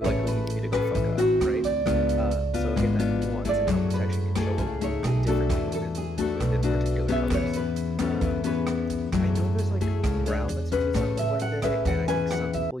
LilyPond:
<<
  \new Staff \with { instrumentName = "Nylon-string guitar" } { \time 4/4 \key a \major \tempo 4 = 132 cis''8 b'4 a'4 fis'4 d''8~ | d''2~ d''8 r4 d''8 | cis''8 b'4 a'8 gis'8 cis''8 gis'8 a'8~ | a'8 a'8 gis'8 a'4 r4 e''8 |
cis''8 b'4 a'4 b'4.~ | b'2. r4 | cis''8 e''8 fis''8 e''8 fis''8 gis''8 fis''8 e''8 | }
  \new Staff \with { instrumentName = "Nylon-string guitar" } { \time 4/4 \key a \major << { <cis' gis' b'>4. <cis' b'>4 <c' e' fis'>4. | <b d' eis'>4 r8 <b d' eis'>4 <b d' eis'>4 <a e' gis'>8~ | <a e' gis'>4. <a e' gis'>4 <a dis' gis'>4 <a d' fis'>8~ | <a d' fis'>4. <a d' fis'>4 <a d' fis'>4 <b cis' gis'>8~ |
<b cis' gis'>4. <b cis'>4 <b cis' gis'>4. | <a e' gis'>4. <a e' gis'>4 <d' gis' cis''>4 <cis' gis' b'>8~ | <cis' gis' b'>4. <cis' gis' b'>4 <cis' gis' b'>4. | } \\ { a2 e4 r4 | cis2 gis2 | fis2 cis4 r4 | e2 b,2 |
e2 e2 | fis2 cis4 r4 | a2 e2 | } >> }
  \new Staff \with { instrumentName = "Upright bass" } { \clef bass \time 4/4 \key a \major a,,2 a,,4 d,4 | cis,2 gis,,2 | fis,2 cis,4 b,,4 | e,2 b,,2 |
e,2 e,2 | fis,2 cis,4 e,4 | a,,2 e,2 | }
  \new DrumStaff \with { instrumentName = "Drums" } \drummode { \time 4/4 <hh bd ss>8 hh8 hh8 <hh bd ss>8 <hh bd>8 hh8 <hh ss>8 <hh bd>8 | <hh bd ss>8 hh8 hh8 <hh bd>8 <hh bd ss>8 hh8 hh8 <hh bd>8 | <hh bd ss>8 hh8 hh8 <hh bd ss>8 <hh bd>8 hh8 <hh ss>8 <hh bd>8 | <hh bd ss>8 hh8 hh8 <hh bd>8 <hh bd ss>8 hh8 hh8 <hh bd>8 |
<hh bd ss>8 hh8 hh8 <hh bd ss>8 <hh bd>8 hh8 <hh ss>8 <hh bd>8 | <hh bd ss>8 hh8 hh8 <hh bd>8 <hh bd ss>8 hh8 hh8 <hh bd>8 | <hh bd ss>8 hh8 hh8 <hh bd ss>8 <hh bd>8 hh8 <hh ss>8 <hh bd>8 | }
>>